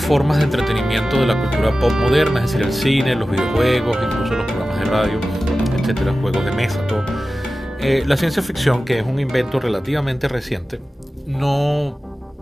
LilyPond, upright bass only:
\new Staff \with { instrumentName = "Upright bass" } { \clef bass \time 4/4 \key c \dorian \tempo 4 = 162 ees,4. bes,,4. c,4~ | c,4. f,4 c,8 bes,,4~ | bes,,4. f,4. bes,,4~ | bes,,4. f,4 d,8 c,4 |
c,4. g,4. g,4 | r4. d,4. c,4 | r4. g,4. f,4 | r4. c,4. f,4 | }